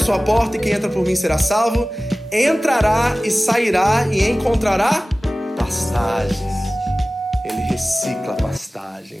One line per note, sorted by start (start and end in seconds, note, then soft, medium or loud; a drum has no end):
0.00 0.45 B1 medium
0.00 1.04 A3 medium
0.00 1.05 C#4 medium
0.00 1.05 D4 medium
0.00 1.06 F#4 loud
0.00 0.22 G4 soft
0.00 0.21 C5 medium
0.00 kick loud
0.00 closed hi-hat medium
0.36 0.60 A4 medium
0.36 kick medium
0.36 closed hi-hat medium
0.58 1.12 D2 medium
0.58 1.04 B4 medium
0.70 snare loud
0.70 closed hi-hat medium
1.06 1.24 C#5 medium
1.06 closed hi-hat medium
1.28 1.38 D2 medium
1.40 2.86 D5 medium
1.40 kick loud
1.40 closed hi-hat loud
1.75 kick medium
1.75 closed hi-hat medium
1.98 2.25 B1 medium
2.10 snare loud
2.10 closed hi-hat medium
2.43 2.73 A3 medium
2.43 2.73 C#4 medium
2.43 2.74 D4 medium
2.43 2.75 E4 medium
2.43 closed hi-hat medium
2.79 3.08 F#1 loud
2.79 3.84 A3 medium
2.79 3.85 C#4 medium
2.79 3.85 E4 medium
2.79 3.86 G#5 medium
2.79 kick loud
2.79 closed hi-hat medium
2.84 3.15 B4 medium
3.16 closed hi-hat medium
3.20 4.53 A4 medium
3.50 snare loud
3.50 closed hi-hat medium
3.72 muted upright bass stroke soft
3.85 4.12 F#1 medium
3.85 closed hi-hat medium
4.19 4.74 F1 medium
4.19 5.07 A3 medium
4.19 5.07 C4 medium
4.19 5.08 D#4 medium
4.19 5.08 G4 medium
4.19 kick medium
4.19 closed hi-hat medium
4.54 kick medium
4.54 closed hi-hat medium
4.90 snare loud
4.90 closed hi-hat medium
5.11 kick medium
5.23 5.52 A3 medium
5.23 5.53 C4 medium
5.23 5.53 D#4 medium
5.23 5.54 G4 medium
5.23 kick medium
5.23 closed hi-hat medium
5.57 6.04 E1 loud
5.57 6.64 F#3 loud
5.57 6.63 G3 loud
5.57 6.63 B3 medium
5.57 6.64 D4 medium
5.57 kick loud
5.57 closed hi-hat medium
5.95 6.29 B4 medium
5.95 kick medium
5.95 closed hi-hat medium
6.17 6.71 G1 medium
6.29 6.67 G5 loud
6.29 snare loud
6.29 closed hi-hat medium
6.65 7.74 F#5 loud
6.65 closed hi-hat medium
6.86 6.97 G1 medium
6.99 kick medium
6.99 closed hi-hat loud
7.33 kick medium
7.33 closed hi-hat medium
7.57 7.84 E1 medium
7.69 8.42 E5 medium
7.69 snare loud
7.69 closed hi-hat medium
8.02 8.31 G3 medium
8.02 8.32 B3 medium
8.02 8.32 D4 medium
8.02 8.33 F#4 medium
8.02 closed hi-hat medium
8.37 8.57 F#1 loud
8.37 8.57 G3 medium
8.37 8.57 A#3 medium
8.37 8.57 C#4 medium
8.37 8.57 E4 medium
8.37 kick loud
8.37 closed hi-hat medium
8.41 8.57 C#5 medium